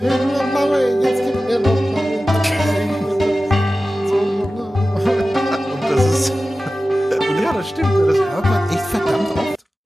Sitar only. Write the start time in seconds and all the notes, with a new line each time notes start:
0.10 B3
0.21 C4
0.41 G4
0.71 G4
1.04 B3
1.33 G4
1.64 C4
1.96 D4
2.27 D#4
2.59 D4
2.89 G4
3.20 D4
3.52 G3
3.83 G4
4.13 G4
4.76 G4
5.05 A3
5.34 C4
5.67 G4
5.82 A3
5.97 B3
6.12 C4
6.59 G4
6.91 G4
7.20 G4 A4
7.51 G4
7.83 G4
8.14 F4 G4
8.44 F4
8.74 G4
8.98 F4
9.06 D#4 G4
9.35 D4 G4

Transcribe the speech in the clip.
Hey, Mama, jetzt gib mir noch mal bitte bitte. So, so, ne? So. Und das ist, und ja, das stimmt, ne? Das hört man echt verdammt oft.